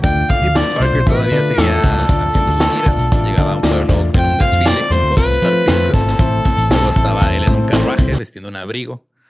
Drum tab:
HH |x-x-x-x-x-x-x-x-|x-xxx-xxx-x-x-x-|x-xxx-x-x-x-x-x-|x-xxx-x-x-x-x-x-|
SD |----oo------o-oo|----oo------o-o-|----o-------o-oo|----oo------o--o|
BD |o-o-----o-----o-|o-o---o-o-o---o-|o-o-----o-----o-|o-o---o-o-o---o-|